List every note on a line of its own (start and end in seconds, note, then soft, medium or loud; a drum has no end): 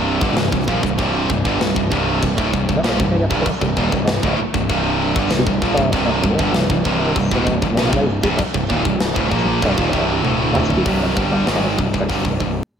0.00 0.18 C1 loud
0.00 0.20 C2 medium
0.00 0.20 G2 loud
0.00 0.21 C3 loud
0.21 0.35 G1 medium
0.21 0.35 G2 medium
0.21 0.36 D3 loud
0.21 kick loud
0.36 0.51 C1 medium
0.36 0.51 C2 medium
0.36 0.51 G2 medium
0.36 snare loud
0.36 crash medium
0.52 0.67 C1 medium
0.52 0.67 C2 medium
0.52 0.68 G2 medium
0.52 kick loud
0.68 0.82 A#1 loud
0.68 0.82 A#2 medium
0.68 0.83 F3 loud
0.68 kick medium
0.83 0.97 C1 medium
0.83 0.97 C2 medium
0.83 0.97 G2 medium
0.83 kick medium
0.98 1.27 C1 medium
0.98 1.28 C2 medium
0.98 1.28 G2 medium
0.98 1.29 C3 loud
0.98 kick loud
0.98 crash medium
1.30 1.44 C1 medium
1.30 1.45 C2 medium
1.30 1.44 G2 medium
1.30 kick medium
1.45 1.59 G1 medium
1.45 1.60 G2 medium
1.45 1.60 D3 loud
1.45 kick medium
1.60 1.74 C1 medium
1.60 1.76 C2 medium
1.60 1.76 G2 medium
1.60 snare loud
1.60 crash medium
1.76 1.90 C1 medium
1.76 1.91 C2 medium
1.76 1.91 G2 medium
1.76 kick medium
1.92 2.20 C1 medium
1.92 2.22 C2 medium
1.92 2.22 G2 loud
1.92 2.22 C3 loud
1.92 kick medium
2.22 2.37 C1 medium
2.22 2.38 C2 medium
2.22 2.38 G2 medium
2.22 kick medium
2.22 crash medium
2.38 2.52 D1 loud
2.38 2.53 D2 medium
2.38 2.53 A2 loud
2.38 kick medium
2.53 2.68 C1 medium
2.53 2.68 C2 medium
2.53 2.69 G2 medium
2.53 kick medium
2.69 2.83 C1 medium
2.69 2.84 C2 medium
2.69 2.85 G2 medium
2.69 kick medium
2.83 2.98 A#1 loud
2.83 2.99 A#2 medium
2.83 2.99 F3 loud
2.83 snare loud
2.83 crash medium
3.00 3.29 C1 medium
3.00 3.24 C2 medium
3.00 3.25 G2 medium
3.00 kick loud
3.31 3.45 C1 medium
3.31 3.45 C2 loud
3.31 3.46 G2 loud
3.31 kick loud
3.46 muted picked electric bass stroke soft
3.46 muted distorted electric guitar stroke medium
3.46 kick loud
3.46 crash medium
3.61 3.76 C1 medium
3.61 3.76 C2 medium
3.61 3.77 G2 medium
3.61 kick medium
3.77 3.91 D#1 medium
3.77 3.91 D#2 loud
3.77 3.92 A#2 loud
3.77 kick medium
3.92 4.21 C1 medium
3.92 4.17 C2 medium
3.92 4.17 G2 medium
3.92 kick medium
4.08 snare loud
4.08 crash medium
4.23 4.38 D1 loud
4.23 4.38 D2 medium
4.23 4.38 A2 loud
4.23 kick loud
4.38 muted picked electric bass stroke soft
4.38 muted distorted electric guitar stroke medium
4.54 4.69 C1 medium
4.54 4.68 C2 medium
4.54 4.69 G2 medium
4.54 kick loud
4.69 5.13 C1 loud
4.69 5.15 C2 loud
4.69 5.15 G2 loud
4.69 5.16 C3 loud
4.69 kick loud
4.69 crash medium
5.16 5.30 G1 medium
5.16 5.31 G2 medium
5.16 5.31 D3 loud
5.16 kick loud
5.31 5.46 C1 medium
5.31 5.46 C2 medium
5.31 5.46 G2 medium
5.31 snare loud
5.31 crash medium
5.47 5.61 C1 medium
5.47 5.62 C2 medium
5.47 5.62 G2 medium
5.47 kick medium
5.62 5.77 A#1 medium
5.62 5.77 A#2 loud
5.62 5.77 F3 loud
5.62 kick medium
5.77 5.92 C1 medium
5.77 5.93 C2 medium
5.77 5.93 G2 medium
5.77 kick medium
5.93 6.22 C1 medium
5.93 6.23 C2 medium
5.93 6.24 G2 loud
5.93 6.24 C3 loud
5.93 kick loud
5.93 crash medium
6.24 6.38 C1 medium
6.24 6.39 C2 medium
6.24 6.38 G2 medium
6.24 kick medium
6.39 6.53 G1 medium
6.39 6.54 G2 medium
6.39 6.55 D3 medium
6.39 kick medium
6.54 6.69 C1 medium
6.54 6.70 C2 medium
6.54 6.70 G2 medium
6.54 snare loud
6.54 crash medium
6.70 6.84 C1 medium
6.70 6.85 C2 medium
6.70 6.86 G2 medium
6.70 kick medium
6.85 7.14 C1 medium
6.85 7.16 C2 medium
6.85 7.16 G2 medium
6.85 7.16 C3 medium
6.85 kick medium
7.16 7.30 C1 medium
7.16 7.31 C2 medium
7.16 7.32 G2 medium
7.16 kick medium
7.16 crash medium
7.31 7.46 D1 loud
7.31 7.46 D2 medium
7.31 7.47 A2 medium
7.31 kick loud
7.47 7.61 C1 medium
7.47 7.62 C2 medium
7.47 7.62 G2 medium
7.47 kick medium
7.62 7.76 C1 medium
7.62 7.77 C2 medium
7.62 7.78 G2 medium
7.62 kick medium
7.76 7.91 A#1 medium
7.76 7.92 A#2 loud
7.76 7.93 F3 loud
7.76 snare loud
7.76 crash medium
7.93 8.22 C1 medium
7.93 8.18 C2 medium
7.93 8.18 G2 medium
7.93 kick medium
8.23 8.38 C1 medium
8.23 8.38 C2 loud
8.23 8.39 G2 loud
8.23 kick loud
8.38 muted picked electric bass stroke soft
8.38 muted distorted electric guitar stroke medium
8.38 kick loud
8.38 crash medium
8.54 8.69 C1 medium
8.54 8.69 C2 medium
8.54 8.70 G2 medium
8.54 kick medium
8.70 8.84 D#1 loud
8.70 8.85 D#2 medium
8.70 8.85 A#2 loud
8.70 kick medium
8.85 9.14 C1 medium
8.85 9.10 C2 medium
8.85 9.10 G2 medium
8.85 kick medium
9.00 snare loud
9.00 crash medium
9.16 9.31 D1 medium
9.16 9.30 D2 loud
9.16 9.31 A2 medium
9.16 kick loud
9.30 9.60 A#1 loud
9.30 9.61 A#2 medium
9.30 9.61 F3 loud
9.30 9.62 A#3 loud
9.30 kick medium
9.62 9.77 C1 loud
9.62 9.77 C2 medium
9.62 9.77 G2 loud
9.62 kick loud
9.62 crash medium
9.77 9.92 D#1 loud
9.77 9.92 D#2 medium
9.77 9.93 A#2 medium
9.77 kick medium
9.93 10.22 C1 medium
9.93 10.23 C2 medium
9.93 10.23 G2 medium
9.93 10.24 C3 medium
9.93 kick medium
10.24 10.82 D1 loud
10.24 10.85 D2 loud
10.24 10.85 A2 loud
10.24 10.86 D3 loud
10.24 high tom medium
10.55 mid tom medium
10.70 floor tom medium
10.86 11.15 C1 medium
10.86 11.16 C2 medium
10.86 11.15 G2 loud
10.86 11.16 C3 medium
10.86 kick loud
10.86 open hi-hat medium
11.16 11.46 G1 medium
11.16 11.46 G2 medium
11.16 11.47 D3 medium
11.16 11.47 G3 loud
11.16 kick loud
11.47 11.76 G#1 medium
11.47 11.77 G#2 medium
11.47 11.78 D#3 medium
11.47 11.79 G#3 loud
11.47 snare medium
11.47 open hi-hat medium
11.78 11.93 C1 medium
11.78 11.93 C2 medium
11.78 11.94 G2 medium
11.78 kick medium
11.94 12.08 C1 medium
11.94 12.09 C2 medium
11.94 12.08 G2 medium
11.94 kick medium
12.09 12.24 G1 medium
12.09 12.24 G2 medium
12.09 12.24 D3 loud
12.09 kick medium
12.09 open hi-hat soft
12.25 12.39 C1 medium
12.25 12.40 C2 medium
12.25 12.41 G2 medium
12.25 kick medium
12.40 12.63 C1 medium
12.40 12.63 C2 medium
12.40 12.63 G2 medium
12.40 kick medium